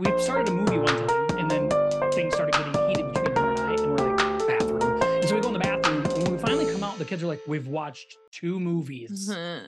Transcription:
<<
  \new Staff \with { instrumentName = "Grand piano" } { \time 4/4 \key a \phrygian \tempo 4 = 145 c''8. bes'8. a'4 bes'4 c''8 | d''8. c''8. d''4 d''4 c''8 | bes'8. a'8. g'4 a'4 bes'8 | c''8. bes'8. c''4 c''4 a'8 |
r1 | }
  \new Staff \with { instrumentName = "808-style bass" } { \clef bass \time 4/4 \key a \phrygian bes,,4. bes,4 r8 bes,,8. d,16 | g,,2~ g,,8 g,,8 g,,8 g,,16 g,,16 | d,4. d,4 r8 d,4 | a,,4 c,16 a,,16 a,,4 a,,8 a,,8 a,,8~ |
a,,8 r2. r8 | }
  \new DrumStaff \with { instrumentName = "Drums" } \drummode { \time 4/4 <hh bd>8 hh8 hh8 <hh bd>8 <hc hh>8 hh8 <hh bd>8 hh8 | hh8 hh8 hh8 <hh ss>8 <hc hh>8 <hh bd>8 <hh bd>8 <hh bd>16 <bd ss>16 | <hh bd>8 hh8 hh8 <hh bd>8 <hc hh>8 hh8 <hh bd>8 hh8 | hh8 hh8 hh8 <hh bd>8 <hc hh>8 <hh bd>32 hh32 hh32 hh32 <hh bd>8 <cymc bd>8 |
r4 r4 r4 r4 | }
>>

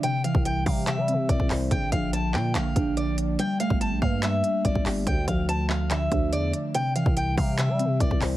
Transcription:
<<
  \new Staff \with { instrumentName = "Steel-string acoustic guitar" } { \time 4/4 \key c \mixolydian \tempo 4 = 143 g''8 f''8 g''8 f''8 e''4 d''8 r8 | g''8 f''8 a''8 g''8 f''4 d''8 r8 | g''8 f''8 a''8 f''8 e''4 d''8 r8 | g''8 f''8 a''8 f''8 e''4 d''8 r8 |
g''8 f''8 g''8 f''8 e''4 d''8 r8 | }
  \new Staff \with { instrumentName = "Synth keys" } { \clef bass \time 4/4 \key c \mixolydian c8 e4 g8 c8 c'8 c8 c''8 | d8 f4 bes8 d8 d'8 d8 d''8 | g8 a4 bes8 g8 d'8 g8 g'8 | d8 f4 a8 d8 d'8 d8 d''8 |
c8 e4 g8 c8 c'8 c8 c''8 | }
  \new Staff \with { instrumentName = "808-style bass" } { \clef bass \time 4/4 \key c \mixolydian r8. c,8. c8. g16. c16. c,16 c,16 c,8 | bes,,8 bes,,4 bes,8 bes,,8 bes,,4. | r8. g,,8 bes,,16 g,4 r8 g,,16 g,,16 g,,8 | d,8 d,2 d,8 e,8 r8 |
r8. c,8. c8. g16. c16. c,16 c,16 c,8 | }
  \new DrumStaff \with { instrumentName = "Drums" } \drummode { \time 4/4 hh8 hh16 bd16 hh8 <hho bd>8 <hc hh>8 hh8 <hh bd>16 bd16 <hc hho>8 | <hh bd>8 <hh bd>8 hh8 hc8 <hc hh>8 <hh bd>8 hh8 hh8 | hh8 hh16 bd16 hh8 bd8 <hc hh>8 hh8 <hh bd>16 bd16 <hc hho>8 | <hh bd>8 <hh bd>8 hh8 hc8 <hc hh>8 <hh bd>8 hh8 hh8 |
hh8 hh16 bd16 hh8 <hho bd>8 <hc hh>8 hh8 <hh bd>16 bd16 <hc hho>8 | }
>>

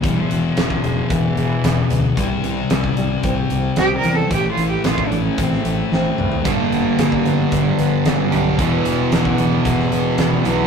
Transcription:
<<
  \new Staff \with { instrumentName = "Cello" } { \time 4/4 \key e \phrygian \tempo 4 = 112 g16 f8 f4~ f16 e2 | r2. \tuplet 3/2 { g'8 bes'8 a'8 } | \tuplet 3/2 { g'8 f'8 g'8 f'8 d'8 cis'8 c'8 a8. r16 } r4 | bes2 g16 f8. g4 |
r1 | }
  \new Staff \with { instrumentName = "Steel-string acoustic guitar" } { \clef bass \time 4/4 \key e \phrygian e,8 b,4 gis8 b8 gis8 b8 e8 | c8 e8 e8 g8 c'8 g8 c'8 e8 | a,8 e8 e8 a8 c'8 a8 c'8 e8 | g,8 d8 g8 b8 d'8 b8 d'8 g8 |
e,8 b,8 e8 gis8 b8 gis8 b8 e8 | }
  \new Staff \with { instrumentName = "Distorted electric guitar" } { \clef bass \time 4/4 \key e \phrygian <e, b, e>1 | <c g c'>1 | <a, e a>1 | <g, d g>1 |
<e, b, e>1 | }
  \new Staff \with { instrumentName = "Distorted electric guitar" } { \clef bass \time 4/4 \key e \phrygian r1 | r1 | r1 | <g, d g>2.~ <g, d g>8 <g, d g>8 |
<e, b, e>2.~ <e, b, e>8 <e, b, e>8 | }
  \new Staff \with { instrumentName = "Fretless electric bass" } { \clef bass \time 4/4 \key e \phrygian e,,8 e,,8 e,,8 e,,8 e,,8 e,,8 e,,8 d,8 | c,8 c,8 c,8 c,8 c,8 c,8 c,8 e,8 | a,,8 a,,8 a,,8 a,,8 a,,8 a,,8 a,,8 c,8 | g,,8 g,,8 g,,8 g,,8 g,,8 g,,8 g,,8 b,,8 |
e,,8 e,,8 e,,8 e,,8 e,,8 e,,8 e,,8 b,,8 | }
  \new DrumStaff \with { instrumentName = "Drums" } \drummode { \time 4/4 <hh bd>8 hh8 <hh sn>16 bd16 hh8 <hh bd>8 hh8 <hh sn>8 hh8 | <hh bd>8 hh8 <hh sn>16 bd16 hh8 <hh bd>8 hh8 <hh sn>8 hh8 | <hh bd>8 hh8 <hh sn>16 bd16 hh8 <hh bd>16 sn16 hh8 sn8 toml16 tomfh16 | <hh bd>8 hh8 <hh sn>16 bd16 hh8 <hh bd>8 hh8 <hh sn>8 hh8 |
<hh bd>8 hh8 <hh sn>16 bd16 hh8 <hh bd>16 sn16 hh8 <hh sn>8 hh8 | }
>>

